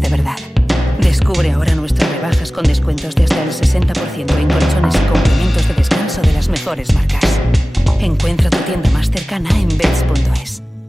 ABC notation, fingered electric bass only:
X:1
M:4/4
L:1/16
Q:"Swing 16ths" 1/4=92
K:Ador
V:1 name="Fingered electric bass" clef=bass
D,,2 z B,,,3 C,,2 D,,2 z B,,, z4 | C,,2 z C,, z2 C,,2 z2 D,,3 E,, G,,,2 | A,,,3 z3 E,,,2 z2 F,,,2 ^G,,, ^A,,, z =F,,, | G,,,3 z3 A,,,2 z2 G,,,2 B,,,4 |]